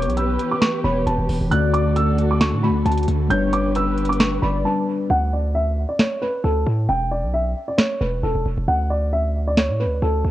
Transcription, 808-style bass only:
0.07 B1
0.84 E1
1.07 E1
1.19 E1
1.29 E1
1.41 E1
1.51 D2
2.53 A2
2.69 D2
2.86 D2
3.08 D2
3.30 G1
4.42 G1
5.10 D2
6.44 D2
6.66 A2
6.89 E1
7.23 B1
8.01 E1
8.23 E1
8.35 E1
8.46 E1
8.57 E1
8.68 D2
9.69 A2
9.86 D2
10.02 D2
10.25 D2

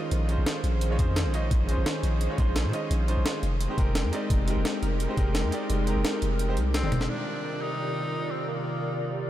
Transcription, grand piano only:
Already playing: G#3 C#4 D#4 F4 D#5
0.26 G#3 C#4 D#4
0.31 F4 C5
0.89 G#3 C#4 D#4 F4 C#5
0.97 G#3 C#4 D#4 F4 C5
1.32 G#3 C#4 D#4 F4 D#5
1.66 G#3 C#4 D#4
1.70 F4 C5
2.28 G#3 C#4 D#4 F4 C#5
2.37 G#3 C#4 D#4 F4 C5
2.72 G#3 C#4 D#4 F4 D#5
3.07 G#3 C#4 D#4 F4 C5
3.68 G#3 C4 D#4 G4 C5
3.77 G#3 C4 D#4 G4 A#4
4.12 G#3 C4 D#4 G4 D5
4.45 G#3 C4 D#4
4.49 G4 A#4
5.08 G#3 C4 D#4 G4 C5
5.16 G#3 C4 D#4 G4 A#4
5.51 G#3 C4 D#4 G4 D5
5.84 G#3 C4 D#4
5.89 G4 A#4
6.47 G#3 C4 D#4 G4 C5
6.82 G#3 C4 D#4 G4 D5
7.07 C3 D#3 G3 D5
7.11 F4 A#4

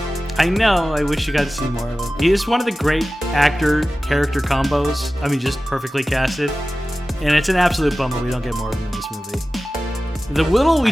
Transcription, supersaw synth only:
Already playing: F3 F4 G4 A4 E5
0.56 D3 D4 F4 C5 E5
1.58 D3 D4 F4 C5 E5
2.19 A#3 F4 A4 C5 D5
3.21 A#3 F4 A4 C5 F5
3.83 C4 G4 A#4 D5 E5
4.85 C4 G4 A#4 D5 E5
5.46 F3 F4 G4 A4 D5
6.48 F3 F4 G4 A4 E5
7.09 D3 D4 F4 C5 E5
8.11 D3 D4 F4 C5 E5
8.72 A#3 F4 A4 C5 D5
9.74 A#3 F4 A4 C5 D5
10.36 C4 G4 A#4 D5 E5

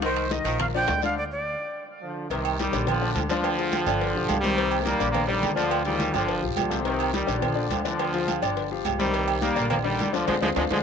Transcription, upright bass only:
Already playing: C2
0.44 A#1
0.88 D2
2.30 C2
2.73 A#1
3.15 D2
3.86 G1
4.15 B1
4.29 C2
5.00 A#1
5.43 D2
6.14 G1
6.42 B1
6.56 C2
7.27 A#1
7.70 D2
8.42 G1
8.85 C2
9.57 A#1
9.99 D2
10.28 D2
10.41 D2
10.56 D2
10.70 D2

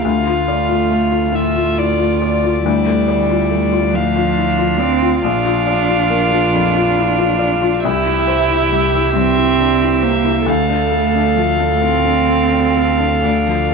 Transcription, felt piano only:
0.05 D2
0.27 F4
0.48 D5
0.69 F4
0.91 A3
1.12 F4
1.32 A2
1.55 F4
1.77 E4
1.99 F4
2.22 D5
2.44 F4
2.66 D2
2.87 A3
3.08 D5
3.30 F4
3.50 A3
3.72 F4
3.95 A2
4.16 F4
4.38 E4
4.59 F4
4.80 D5
5.02 F4
5.24 A#1
5.46 F4
5.67 D5
5.89 F4
6.10 A#3
6.31 F4
6.54 F2
6.75 F4
6.97 E4
7.18 F4
7.39 D5
7.61 F4
7.85 C2
8.06 E4
8.27 C5
8.50 E4
8.72 G3
8.95 E4
9.15 G2
9.37 E4
9.59 D4
9.81 E4
10.03 C5
10.25 E4
10.46 D2
10.69 D4
10.92 A4
11.15 D4
11.36 F3
11.60 D4
11.81 A2
12.04 D4
12.28 C4
12.52 D4
12.75 A4
12.98 D4
13.23 D2
13.47 F3
13.70 A4

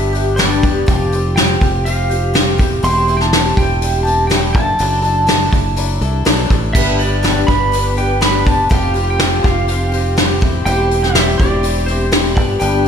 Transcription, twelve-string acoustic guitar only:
Already playing: G3 B3 D4 G4
0.13 G3 B3 D4 G4
0.37 G2 D3 G3 B3 D4 G4
0.62 G3 B3 D4 G4
0.86 F3 C4 F4 G4
1.12 C4 F4 G4
1.37 F3 C4 F4 G4
1.61 C4 F4 G4
1.86 F3 C4 F4 G4
2.09 C4 F4 G4
2.34 F3 C4 F4 G4
2.58 C4 E4 G4
2.83 E3 G3 C4 E4 G4
3.08 C4 E4 G4
3.33 E3 G3 C4 E4 G4
3.58 C4 E4 G4
3.82 G3 C4 E4 G4
4.05 C4 E4 G4
4.30 E3 G3 C4 E4 G4
4.54 D4 E4 A4
4.79 F#3 D4 E4 A4
5.02 D4 E4 A4
5.27 F#3 D4 E4 A4
5.52 D4 E4 A4
5.76 F#3 D4 E4 A4
6.01 D4 E4 A4
6.25 F#3 D4 E4 A4
6.50 D4 E4 A4
6.75 G2 D3 G3 B3 D4 B4
6.99 G3 B3 D4 B4
7.23 G2 D3 G3 B3 D4 B4
7.47 G3 B3 D4 B4
7.72 G3 B3 D4 B4
7.97 G3 B3 D4 B4
8.21 G2 D3 G3 B3 D4 B4
8.45 G3 B3 D4 B4
8.69 F3 C4 F4 G4
8.94 C4 F4 G4
9.20 F3 C4 F4 G4
9.43 C4 F4 G4
9.68 F3 C4 F4 G4
9.92 C4 F4 G4
10.17 F3 C4 F4 G4
10.41 C4 E4 G4
10.66 E3 G3 C4 E4 G4
10.92 C4 E4 G4
11.15 E3 G3 C4 E4 G4
11.40 C4 E4 G4
11.63 G3 C4 E4 G4
11.88 C4 E4 G4
12.12 E3 G3 C4 E4 G4
12.36 G3 B3 D4 G4
12.60 G2 D3 G3 B3 D4 G4
12.85 G4

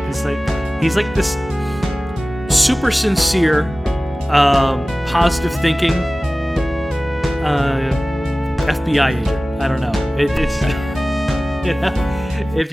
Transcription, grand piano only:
Already playing: C#3 C#4 F#4 A4 C#5
0.47 C#4 F#4 A4 E5
1.15 C#4 F#4 A4 B4
1.83 A3 C#4 F#4 C#5
2.49 C#3 E4 F#4 G#4 B4
3.17 E4 F#4 G#4 B4
3.84 E4 F#4 G#4 C#5
4.52 E4 F#4 G#4 C#5
5.20 C#3 B3 E4 G#4 B4
5.89 B3 E4 G#4 C#5
6.56 B3 E4 G#4 C#5
7.23 B3 E4 G#4 B4
7.91 C#3 C#4 E4 A4 C#5
8.59 C#4 E4 A4 B4
9.26 C#4 E4 A4 C#5
9.94 C#4 E4 A4 C#5
10.61 C#3 C#4 F#4 A4 C#5
11.29 C#4 F#4 A4 C#5
11.97 C#4 F#4 A4 C#5

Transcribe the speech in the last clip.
because like he's like this super sincere, um, positive thinking uh, FBI agent. I don't know. It, it's you know, if